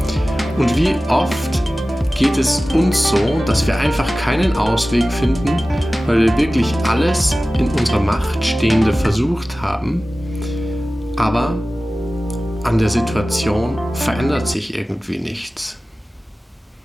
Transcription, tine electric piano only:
0.16 A4
0.28 E4
0.62 F4
0.85 D4
1.08 E4
1.20 C4
1.32 E4
1.43 C4
1.55 F4
1.66 E4
1.78 C5
1.89 E4
2.24 G4
2.47 D4
2.70 C4
2.93 G4
3.05 G4
3.39 C5
3.51 E4
3.85 A#4
4.09 F4
4.32 D4
4.55 A#4
4.66 A#4
5.01 F5
5.12 G4
5.47 F4
5.70 D4
5.93 C4
6.16 F4
6.28 F4
6.62 A4
6.74 E4
7.09 F4
7.32 D4
7.55 C4
7.78 F4
7.89 F4
8.24 A4
8.35 E4
8.47 C4
8.70 D4
8.82 G4
8.93 C4
9.05 G4
12.85 F4
12.97 F4
13.31 A4
13.43 E4
13.78 F4
14.01 D4
14.24 C4
14.47 F4

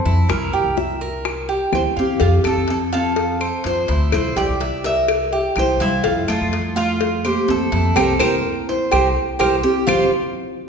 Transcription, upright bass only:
0.06 F2
0.29 C2
0.53 C2
0.64 C2
1.72 D2
1.97 E2
2.21 F2
2.45 F2
2.57 F2
3.65 F2
3.89 D2
4.13 C2
4.36 C2
4.49 C2
5.56 C2
5.81 C2
6.05 F2
6.29 F2
6.41 F2
7.49 F2
7.72 F2
7.97 C2
8.21 C2
8.92 C2
9.40 C2
9.88 F1

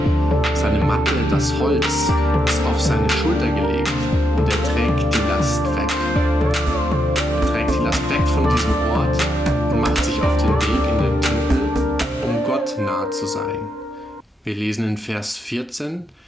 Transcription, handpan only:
0.05 D4
0.31 A4
0.56 C4
0.81 D4
1.07 G4
1.32 D4
1.58 D4
1.72 C4
1.83 D4
2.08 D4
2.34 A4
2.60 C4
2.85 D4
3.10 G4
3.36 D4
3.61 D4
3.75 C4
3.87 D4
4.12 D4
4.38 A4
4.63 C4
4.88 D4
5.14 G4
5.39 D4
5.64 D4
5.79 C4
5.90 D4
6.15 D4
6.40 A4
6.66 C4
6.92 D4
7.17 G4
7.42 D4
7.68 D4
7.82 C4
7.93 D4
8.19 D4
8.44 A4
8.70 C4
8.95 D4
9.21 G4
9.46 D4
9.71 D4
9.85 C4
9.97 D4
10.22 D4
10.48 A4
10.73 C4
10.99 D4
11.24 G4
11.49 D4
11.75 D4
11.89 C4
12.00 D4

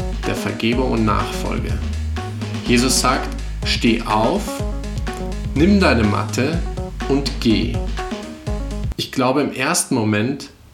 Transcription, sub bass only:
0.00 G#1
0.24 D#1
0.72 G#1
1.69 D#2
2.17 G#2
2.66 G#1
3.62 C#2
3.87 D#1
4.35 G#1
4.59 G#1
5.56 D#2
6.04 G#2
6.53 G#1
7.50 G#1
7.74 G#1
7.97 D#1
8.47 G#1

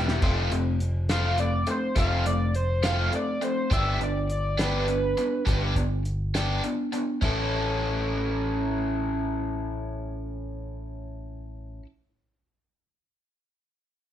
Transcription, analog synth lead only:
1.11 F5
1.40 D5
1.70 C5
1.99 F5
2.27 D5
2.55 C5
2.85 F5
3.15 D5
3.44 C5
3.73 E5
4.03 D5
4.31 D5
4.61 B4

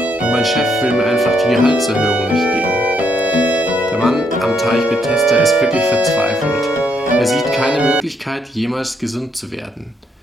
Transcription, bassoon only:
Already playing: E2
0.21 F#2
0.56 A2
0.90 G2
1.25 F#2
1.60 E2
1.95 D2
2.29 E2
2.63 F#2
2.98 G2
3.32 E2
3.66 F#2
4.01 E2
4.36 F#2
4.70 A#2
5.04 C#3
5.38 E3
5.73 F#3
6.07 E3
6.41 D3
6.76 C#3
7.10 B2
7.45 C#3
7.79 D3

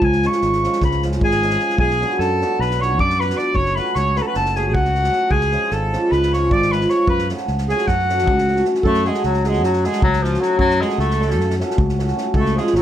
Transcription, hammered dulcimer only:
Already playing: F3 G#3
0.23 F3 G#3 C#4 F4
0.63 F3 G#3 C#4 F4
1.03 F3 G#3 C#4 F4
1.43 F3 G#3 C#4 F4
1.60 F3 G#3 C#4 F4
2.02 F#3 B3 D4 F#4
2.41 F#3 B3 D4 F#4
2.79 F#3 B3 D4 F#4
3.19 F#3 B3 D4 F#4
3.36 F#3 B3 D4 F#4
3.75 F#3 A3 C#4 F#4
4.16 F#3 A3 C#4 F#4
4.56 F#3 A3 C#4 F#4
4.94 F#3 A3 C#4 F#4
5.12 F#3 A3 C#4 F#4
5.52 F3 G#3 C#4 F4
5.93 F3 G#3 C#4 F4
6.33 F3 G#3 C#4 F4
6.72 F3 G#3 C#4 F4
6.90 F3 G#3 C#4 F4
7.30 F#3 A3 C#4 F#4
7.70 F#3 A3 C#4 F#4
8.09 F#3 A3 C#4 F#4
8.47 F#3 A3 C#4 F#4
8.66 F#3 A3 C#4 F#4
9.06 F#3 A3 C#4 F#4
9.45 F#3 A3 C#4 F#4
9.85 F#3 A3 C#4 F#4
10.23 F#3 A3 C#4 F#4
10.40 F#3 A3 C#4 F#4
10.79 F#3 A3 C#4 F#4
11.20 F#3 A3 C#4 F#4
11.60 F#3 A3 C#4 F#4
11.99 F#3 A3 C#4 F#4
12.16 F#3 A3 C#4 F#4
12.55 F3 G#3 C#4 F4

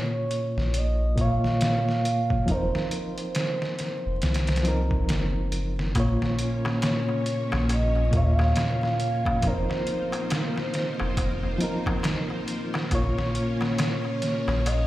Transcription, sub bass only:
0.57 A#1
2.48 F1
4.06 F1
4.23 C2
5.11 F#1
5.96 A#1
7.53 A#1
8.14 D#2
9.43 F1
11.00 F1
12.91 A#1
14.47 A#1

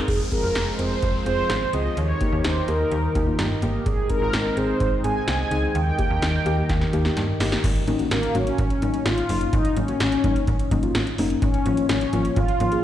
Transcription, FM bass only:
0.08 F1
0.44 F1
0.55 F1
0.79 F1
1.03 F1
1.26 F1
1.50 G#1
1.74 C#2
1.97 D#2
2.33 D#2
2.44 D#2
2.68 D#2
2.92 D#2
3.15 D#2
3.39 G2
3.62 G1
3.86 G#1
4.21 G#1
4.33 G#1
4.57 G#1
4.81 G#1
5.04 G#1
5.28 C2
5.51 C#2
5.75 D#2
6.10 D#2
6.22 D#2
6.46 D#2
6.70 D#2
6.93 D#2
7.17 G2
7.40 G1
7.64 G#1
7.88 G#1
8.11 G#1
8.35 G#1
8.59 G#1
8.82 G#1
9.06 G#1
9.29 F#1
9.53 G#1
9.77 G#1
10.00 G#1
10.24 G#1
10.48 G#1
10.71 G#1
10.95 G#1
11.19 F#1
11.42 G#1
11.66 G#1
11.89 G#1
12.13 G#1
12.37 G#1
12.60 G#1

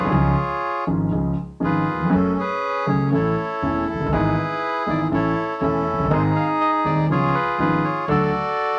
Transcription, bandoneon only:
Already playing: F4 G#4 C#5
1.63 F4 G#4 B4
2.14 C#4 A4
2.39 G#4 B4
2.89 C#5
3.13 E4 A4 C#5
3.89 A4
4.13 E4 G#4 B4
4.90 D5
5.13 E4 A4 C#5
5.62 C#4 E4 A4
6.12 D#4 G#4 C5
6.36 F5
6.61 D#5
6.85 D5
7.11 F4 G#4 C#5
7.35 B4
7.60 B4
7.84 C#5
8.10 F#4 A4 D5

